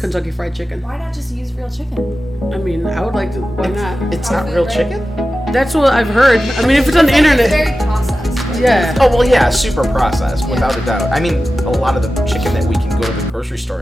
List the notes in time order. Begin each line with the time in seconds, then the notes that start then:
1.96 G#3 B3 D#4 G#4 B4
2.41 G#3 B3 D#4 G#4 C#5
2.84 G#3 B3 D#4 G#4 D#5
3.00 F#5
3.13 G#3 B3 D#4 G#4 G#5
3.43 G#5
3.58 G#3 B3 D#4 G#4
4.01 G#3 B3 D#4 G#4
4.30 G#3 B3 E4 G#4 C#5
4.75 G#3 B3 E4 G#4 D#5
5.17 G#3 B3 E4 G#4 E5
5.33 F#5
5.47 G#3 B3 E4 G#4 G#5, reverse cymbal
5.76 G#5
5.91 G#3 B3 E4 G#4
6.34 G#3 B3 E4 G#4 E5
6.63 G#1 G#2 B2 D#3 G#3 B3 D#4 G#4 B4, kick, crash, downlifter, shaker
6.79 shaker
6.93 cross-stick, closed hi-hat, shaker
7.08 G#1 G#3 B3 D#4 G#4 C#5, kick, shaker
7.22 cross-stick, shaker
7.37 shaker
7.50 G#1 G#3 B3 D#4 G#4 D#5, closed hi-hat, shaker
7.66 F#5, cross-stick, shaker
7.79 B1 G#3 B3 D#4 G#4 G#5, shaker
7.95 shaker
8.09 G#5, kick, closed hi-hat, shaker
8.24 G#1 G#3 B3 D#4 G#4, shaker
8.38 clap, shaker
8.54 shaker
8.67 G#3 B3 D#4 G#4, closed hi-hat, shaker
8.83 cross-stick, shaker
8.96 E1 G#2 E3 G#3 B3 E4 G#4 C#5, kick, shaker
9.12 shaker
9.26 closed hi-hat, shaker
9.40 E1 G#3 B3 E4 G#4 D#5, kick, shaker
9.55 cross-stick, shaker
9.70 shaker
9.83 E1 G#3 B3 E4 G#4 E5, closed hi-hat, shaker
9.99 F#5, cross-stick, shaker
10.12 G#1 G#3 B3 E4 G#4 G#5, kick, shaker
10.28 shaker
10.42 G#5, closed hi-hat, shaker
10.57 E1 G#3 B3 E4 G#4, kick, cross-stick, shaker
10.71 clap, shaker
10.87 shaker
11.00 G#3 B3 E4 G#4 E5, closed hi-hat, shaker
11.16 shaker
11.29 C#2 C#3 G#3 C#4 E4 G#4 B4, kick, shaker
11.45 shaker
11.59 cross-stick, closed hi-hat, shaker
11.73 C#2 G#3 C#4 E4 G#4 C#5, kick, shaker
11.87 cross-stick, shaker
12.03 shaker
12.16 C#2 G#3 C#4 E4 G#4 D#5, closed hi-hat, shaker
12.32 F#5, cross-stick, shaker
12.45 E2 G#3 C#4 E4 G#4 G#5, shaker
12.61 shaker
12.75 G#5, kick, closed hi-hat, shaker
12.90 C#2 G#3 C#4 E4 G#4, shaker
13.04 clap, shaker
13.19 shaker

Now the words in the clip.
Kentucky Fried Chicken. Why not just use real chicken? I mean, I would like to. Why not? It's not real right? chicken? That's what I've heard. I mean, if it's on the internet, it's very processed. Like, Yeah. it's Oh well, yeah, super processed, Yeah. without a doubt. I mean, a lot of the chicken that we can go to the grocery store